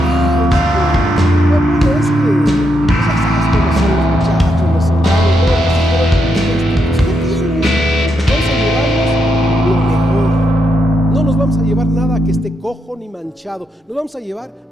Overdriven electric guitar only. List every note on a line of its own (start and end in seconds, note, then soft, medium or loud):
0.00 0.49 F3 medium
0.00 0.52 A3 medium
0.00 0.51 C4 medium
0.00 0.51 F4 medium
0.51 2.86 D3 medium
0.51 2.87 A3 medium
0.51 2.87 D4 medium
0.51 2.88 F4 medium
2.88 5.03 A2 medium
2.88 5.05 E3 medium
2.88 5.04 A3 medium
2.88 5.05 C4 medium
2.88 5.07 E4 medium
5.04 5.44 A2 medium
5.04 5.47 E3 medium
5.04 5.45 A3 medium
5.04 5.46 C4 medium
5.04 5.51 E4 medium
5.47 7.61 E3 medium
5.47 7.62 G#3 medium
5.47 7.63 B3 medium
5.47 7.64 E4 medium
7.63 8.03 E3 medium
7.63 8.03 G#3 medium
7.63 8.04 B3 medium
7.63 8.05 E4 medium
8.27 12.35 A2 medium
8.27 12.36 E3 medium
8.27 12.36 A3 medium
8.27 12.37 C4 medium
8.27 12.37 E4 medium
8.31 12.38 C5 loud